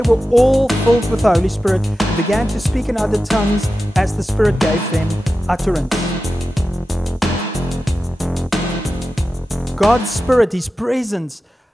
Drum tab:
HH |x-xxx-xxx-xxx-xx|x-xxx-xxx-xxx-xx|x-xxx-xxx-xxx-xx|x-xxx-xxx-xxx-xx|
SH |xxxxxxxxxxxxxxxx|xxxxxxxxxxxxxxxx|xxxxxxxxxxxxxxxx|xxxxxxxxxxxxxxxx|
CP |----x-------x---|----x-------x---|----x-------x---|----x-------x---|
SD |----o-------o---|----o-------o---|----o-------o---|----o-------o---|
T2 |----------------|-----------o----|----------------|----------------|
BD |o-------o-------|o-----o-o-----o-|o-------o-------|o-----o-o-----o-|